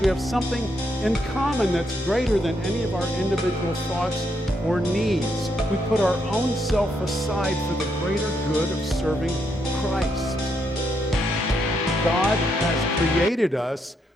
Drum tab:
CC |------|------|------|------|
RD |------|------|------|------|
HH |xxxxxx|xxxxxx|xxxxxx|xxxxxx|
SD |---r--|---r--|---r--|---r--|
BD |o--o--|o-----|o--o--|o-----|

CC |------|x-----|
RD |------|-xxxxx|
HH |xxxxxx|------|
SD |---r--|o-o-o-|
BD |o--o--|oo----|